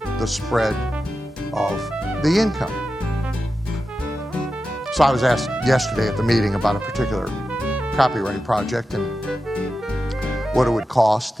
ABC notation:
X:1
M:3/4
L:1/8
Q:"Swing" 1/4=183
K:G
V:1 name="Clarinet"
z6 | z6 | z6 | z6 |
z6 | z6 | z6 | z6 |
z6 | G2 B A- (3A G _B- | _B c2 _e2 =f |]
V:2 name="Trumpet"
G B, D G F D | z3 ^c d e | (3f d B G A B A | G C z3 _A |
A D F A B d | c ^c d e f e | d B G A B c | ^c E G B c A- |
A2 z4 | D2 G F- (3F E G- | G G2 _B2 d |]
V:3 name="Steel-string acoustic guitar"
[G,B,EG] z [G,B,EG] z [G,B,EG] z | [D,G,CDG] z [D,G,CDG] z [D,G,CDG] z | [D,F,B,DG] z [D,F,B,DG] z [D,F,B,DG] z | [E,G,CEA] z [E,G,CEA] z [E,G,CEA] z |
[D,F,A,DFB] z [D,F,A,DFB] z [D,F,A,DFB] z | [D,A,CFA] z [D,A,CFA] z [D,A,CFA] z | [D,=F,B,DG] z [D,F,B,DG] z [D,F,B,DG] z | [^C,E,A,^CG] z [C,E,A,CG] z [C,E,A,CG] z |
[D,A,CFA] z [D,A,CFA] z [D,A,CFA] z | [D,F,B,DG] z [D,F,B,DG] z [D,F,B,DG] z | [D,G,_B,_EG] z [D,G,B,EG] z [D,G,B,EG] z |]
V:4 name="Upright bass" clef=bass
G,,,2 B,,,2 C,,2 | D,,2 B,,,2 A,,,2 | G,,,2 C,,2 B,,,2 | A,,,6 |
D,,6 | D,,2 B,,,2 A,,,2 | G,,,6 | A,,,2 B,,,2 ^C,,2 |
D,,6 | G,,,6 | G,,,6 |]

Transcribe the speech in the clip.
the spread of the income. So I was asked yesterday at the meeting about a particular copywriting project and what it would cost.